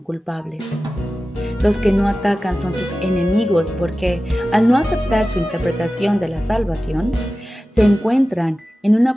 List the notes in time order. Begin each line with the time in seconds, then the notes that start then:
0.59 snare
0.71 high tom
0.84 mid tom
0.96 B1 B2 F#3 A#3 B3 D#4 B4, kick, open hi-hat
1.00 D#4
1.35 A#1 B2 F#3 A#3 D#4 A#4, closed hi-hat
1.60 B4, kick, ride
1.72 F#1 B2 F#3 A#3 D#4
1.98 A#4
2.12 C2 B2 F#3 A#3 D#4, closed hi-hat
2.30 G4
2.36 G#4, open hi-hat
2.51 C#2 C#3 F#3 B3 E4, kick, open hi-hat
2.73 B4, snare
2.88 C#3 F#3 B3 D#4 E4 B4 C#5, closed hi-hat
3.14 E2, open hi-hat
3.28 F#2 E3 A#3 D#4, kick, open hi-hat
3.52 G#3 D#4 E4 A#4
3.67 C#2 F#2 E3 A#3 D#4, closed hi-hat
3.92 open hi-hat
4.05 B1 B2 F#3 A#3 B3 D#4 A#4, kick, open hi-hat
4.30 A#4, kick, ride
4.43 A#1 B2 F#3 A#3 D#4
4.68 C#5, open hi-hat
4.81 F#1 B2 F#3 A#3 D#4 D#5, kick, open hi-hat
5.06 F#3 B3 D#4 C#5
5.10 E5
5.20 B2 F#3 A#3 D#4, closed hi-hat
5.25 D#5
5.45 muted upright bass stroke, open hi-hat
5.50 C#5
5.57 B1 B2 F#3 A#3 B3 D#4 A#4, kick, open hi-hat
5.63 B4
5.96 B2 F#3 A#3 D#4, closed hi-hat
6.23 open hi-hat
6.35 F#1 B2 F#3 A#3 D#4, kick, open hi-hat
6.73 B2 F#3 A#3 D#4, closed hi-hat
6.99 F#3 B3 D#4 A#4, open hi-hat
7.12 B1 B2 F#3 A#3 B3 D#4 A#4 B4, kick, snare
7.77 B1 B2 F#3 A#3 B3 D#4 A#4 B4, kick, snare, crash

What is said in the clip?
culpables. Los que no atacan son sus enemigos porque al no aceptar su interpretación de la salvación, se encuentran en una